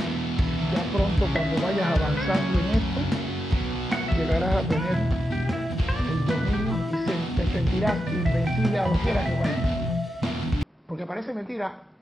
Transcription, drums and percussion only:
0.38 kick loud
0.38 crash medium
0.76 snare loud
0.76 crash medium
0.98 kick medium
1.08 snare soft
1.17 kick loud
1.17 crash medium
1.57 snare loud
1.57 crash medium
1.95 kick loud
1.95 crash medium
2.35 snare loud
2.35 crash medium
2.54 kick medium
2.73 kick loud
2.73 crash medium
3.12 snare loud
3.12 crash medium
3.50 kick loud
3.50 crash medium
3.92 snare loud
3.92 crash medium
4.12 kick loud
4.23 snare soft
4.32 kick loud
4.32 open hi-hat medium
4.52 kick loud
4.52 open hi-hat medium
4.70 snare loud
4.70 open hi-hat medium
4.92 open hi-hat medium
5.11 kick medium
5.11 open hi-hat medium
5.32 open hi-hat medium
5.49 snare loud
5.49 open hi-hat medium
5.71 open hi-hat medium
5.80 kick loud
5.90 kick loud
5.90 open hi-hat medium
6.00 kick medium
6.11 open hi-hat medium
6.29 snare loud
6.29 open hi-hat medium
6.48 kick medium
6.48 open hi-hat medium
6.68 open hi-hat medium
6.88 open hi-hat medium
7.08 snare loud
7.08 open hi-hat medium
7.29 open hi-hat medium
7.37 kick loud
7.47 kick loud
7.47 open hi-hat medium
7.67 kick loud
7.67 open hi-hat medium
7.87 snare loud
7.87 open hi-hat medium
8.08 open hi-hat medium
8.26 kick medium
8.26 open hi-hat medium
8.46 open hi-hat medium
8.65 snare loud
8.65 open hi-hat medium
8.73 snare soft
8.84 open hi-hat medium
8.94 kick loud
9.04 kick loud
9.04 open hi-hat medium
9.15 kick medium
9.25 open hi-hat medium
9.44 snare loud
9.44 open hi-hat medium
9.64 kick medium
9.64 open hi-hat medium
9.85 open hi-hat medium
10.04 open hi-hat medium
10.23 snare loud
10.23 open hi-hat medium
10.42 open hi-hat medium
10.52 kick loud

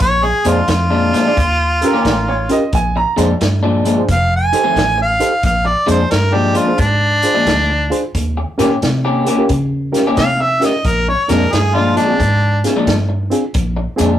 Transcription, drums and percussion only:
0.00 kick loud
0.00 closed hi-hat medium
0.45 closed hi-hat medium
0.68 snare loud
0.68 closed hi-hat medium
1.14 snare soft
1.14 closed hi-hat medium
1.37 kick loud
1.37 closed hi-hat medium
1.82 closed hi-hat medium
2.05 kick medium
2.05 snare loud
2.05 closed hi-hat medium
2.49 closed hi-hat medium
2.73 kick loud
2.73 closed hi-hat medium
3.18 closed hi-hat medium
3.41 snare loud
3.41 closed hi-hat medium
3.85 closed hi-hat medium
4.09 kick loud
4.09 closed hi-hat medium
4.53 closed hi-hat medium
4.76 kick medium
4.76 snare loud
4.76 closed hi-hat medium
5.20 closed hi-hat medium
5.43 kick loud
5.43 closed hi-hat medium
5.88 closed hi-hat medium
6.11 snare loud
6.11 closed hi-hat medium
6.55 closed hi-hat medium
6.78 kick loud
6.78 closed hi-hat medium
7.22 closed hi-hat medium
7.47 kick medium
7.47 snare loud
7.47 closed hi-hat medium
7.92 closed hi-hat medium
8.15 kick loud
8.15 closed hi-hat medium
8.59 snare soft
8.59 closed hi-hat medium
8.82 snare loud
8.82 closed hi-hat medium
9.26 closed hi-hat medium
9.49 kick loud
9.49 closed hi-hat medium
9.94 snare soft
9.94 closed hi-hat medium
10.17 kick medium
10.17 snare loud
10.17 closed hi-hat medium
10.62 snare soft
10.62 closed hi-hat medium
10.85 kick loud
10.85 closed hi-hat medium
11.29 snare soft
11.29 closed hi-hat medium
11.53 snare loud
11.53 closed hi-hat medium
11.97 closed hi-hat medium
12.20 kick loud
12.20 closed hi-hat medium
12.64 snare soft
12.64 closed hi-hat medium
12.87 kick medium
12.87 snare loud
12.87 closed hi-hat medium
13.31 closed hi-hat medium
13.54 kick loud
13.54 closed hi-hat medium
13.98 closed hi-hat medium

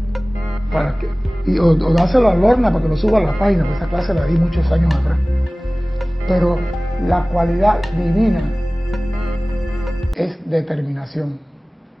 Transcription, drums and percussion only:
0.15 low woodblock medium
1.25 kick loud
1.98 cross-stick medium
3.08 low woodblock medium
4.01 low woodblock medium
4.18 kick loud
4.91 cross-stick medium
6.01 low woodblock medium
7.10 kick loud
7.84 cross-stick medium
8.94 low woodblock medium
9.87 low woodblock medium
10.03 kick loud

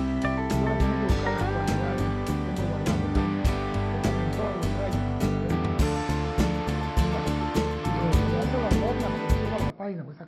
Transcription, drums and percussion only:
0.21 ride medium
0.50 snare loud
0.50 ride medium
0.50 shaker loud
0.80 kick medium
0.80 ride medium
0.80 shaker medium
1.08 kick loud
1.08 crash medium
1.08 shaker medium
1.38 ride medium
1.38 shaker medium
1.67 snare loud
1.67 ride loud
1.67 shaker medium
1.98 ride medium
1.98 shaker medium
2.26 ride loud
2.26 shaker medium
2.56 ride medium
2.56 shaker medium
2.86 snare loud
2.86 ride loud
2.86 shaker medium
3.15 kick medium
3.15 ride medium
3.45 kick loud
3.45 ride loud
3.45 shaker loud
3.74 ride medium
4.03 snare loud
4.03 ride medium
4.03 shaker medium
4.33 ride medium
4.33 shaker medium
4.62 ride loud
4.62 shaker medium
4.91 ride medium
4.91 shaker medium
5.21 snare medium
5.21 shaker loud
5.49 mid tom medium
5.49 shaker medium
5.64 floor tom loud
5.79 kick loud
5.79 crash loud
5.79 shaker loud
5.94 shaker soft
6.09 ride medium
6.09 shaker medium
6.38 kick medium
6.38 snare loud
6.38 ride loud
6.38 shaker loud
6.54 shaker soft
6.67 ride medium
6.67 shaker medium
6.82 shaker soft
6.97 kick medium
6.97 ride loud
6.97 shaker loud
7.12 shaker soft
7.26 ride medium
7.26 shaker medium
7.55 snare loud
7.55 ride loud
7.55 shaker loud
7.70 shaker soft
7.85 ride medium
7.85 shaker medium
8.00 shaker soft
8.13 kick loud
8.13 ride loud
8.13 shaker loud
8.28 shaker soft
8.42 ride medium
8.42 shaker medium
8.70 kick medium
8.70 snare loud
8.70 ride loud
8.70 shaker loud
8.87 shaker soft
9.00 ride medium
9.00 shaker medium
9.16 shaker soft
9.29 kick medium
9.29 ride loud
9.29 shaker loud
9.44 shaker soft
9.58 ride medium
9.58 shaker medium

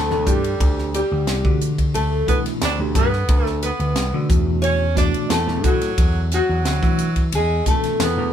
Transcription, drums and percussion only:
0.10 snare soft
0.27 kick medium
0.27 hi-hat pedal medium
0.27 ride medium
0.44 ride medium
0.61 kick loud
0.61 ride medium
0.78 snare soft
0.94 hi-hat pedal medium
0.94 ride medium
1.27 snare medium
1.27 ride medium
1.45 kick medium
1.61 hi-hat pedal medium
1.61 ride medium
1.78 kick medium
1.78 ride medium
1.95 ride medium
2.28 kick medium
2.28 hi-hat pedal medium
2.28 ride medium
2.46 snare soft
2.46 ride medium
2.62 snare loud
2.62 ride medium
2.95 kick medium
2.95 hi-hat pedal medium
2.95 ride medium
3.13 snare soft
3.29 kick loud
3.29 ride medium
3.46 snare soft
3.62 hi-hat pedal medium
3.62 ride medium
3.80 ride medium
3.96 snare medium
3.96 ride medium
4.30 kick loud
4.30 hi-hat pedal medium
4.30 ride medium
4.64 ride medium
4.97 kick medium
4.97 snare soft
4.97 hi-hat pedal medium
4.97 ride medium
5.14 ride medium
5.30 snare loud
5.30 ride medium
5.48 snare soft
5.64 kick medium
5.64 hi-hat pedal medium
5.64 ride medium
5.81 snare soft
5.81 ride medium
5.98 kick loud
5.98 ride medium
6.32 snare soft
6.32 hi-hat pedal medium
6.32 ride medium
6.65 snare medium
6.65 ride medium
6.83 kick medium
6.83 snare soft
6.99 hi-hat pedal medium
6.99 ride medium
7.16 kick medium
7.16 ride medium
7.32 ride medium
7.66 kick medium
7.66 snare soft
7.66 hi-hat pedal medium
7.66 ride medium
7.84 snare soft
7.84 ride medium
8.00 snare loud
8.00 ride medium

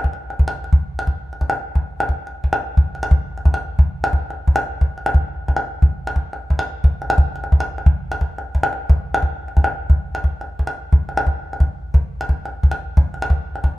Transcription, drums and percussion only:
0.04 calabash thump medium
0.04 calabash click soft
0.13 calabash click soft
0.30 calabash click soft
0.39 calabash thump medium
0.48 calabash click soft
0.64 calabash click soft
0.73 calabash thump medium
0.99 calabash click soft
1.07 calabash thump medium
1.33 calabash click soft
1.41 calabash thump medium
1.41 calabash click soft
1.50 calabash click soft
1.75 calabash thump medium
2.00 calabash click soft
2.09 calabash thump medium
2.27 calabash click soft
2.44 calabash thump medium
2.53 calabash click soft
2.77 calabash thump medium
2.95 calabash click soft
3.03 calabash click soft
3.11 calabash thump medium
3.38 calabash click soft
3.45 calabash thump medium
3.45 calabash click soft
3.54 calabash click soft
3.79 calabash thump medium
4.04 calabash click soft
4.13 calabash thump medium
4.30 calabash click soft
4.47 calabash thump medium
4.56 calabash click soft
4.81 calabash thump medium
4.98 calabash click soft
5.06 calabash click soft
5.14 calabash thump medium
5.48 calabash thump medium
5.48 calabash click soft
5.57 calabash click soft
5.82 calabash thump medium
6.07 calabash click soft
6.16 calabash thump medium
6.33 calabash click soft
6.50 calabash thump medium
6.59 calabash click soft
6.84 calabash thump medium
7.02 calabash click soft
7.10 calabash click medium
7.18 calabash thump medium
7.36 calabash click soft
7.44 calabash click soft
7.52 calabash thump medium
7.60 calabash click medium
7.78 calabash click soft
7.86 calabash thump medium
8.12 calabash click soft
8.21 calabash thump medium
8.38 calabash click soft
8.55 calabash thump medium
8.63 calabash click medium
8.73 calabash click soft
8.89 calabash thump medium
9.14 calabash click soft
9.22 calabash thump medium
9.48 calabash click soft
9.57 calabash thump medium
9.57 calabash click soft
9.64 calabash click soft
9.90 calabash thump medium
10.15 calabash click soft
10.24 calabash thump medium
10.41 calabash click soft
10.59 calabash thump medium
10.67 calabash click soft
10.92 calabash thump medium
11.09 calabash click soft
11.17 calabash click soft
11.27 calabash thump medium
11.53 calabash click soft
11.60 calabash thump medium
11.60 calabash click soft
11.94 calabash thump medium
12.21 calabash click soft
12.29 calabash thump medium
12.46 calabash click soft
12.63 calabash thump medium
12.71 calabash click soft
12.97 calabash thump medium
13.14 calabash click soft
13.22 calabash click medium
13.30 calabash thump medium
13.56 calabash click soft
13.64 calabash thump medium
13.64 calabash click soft

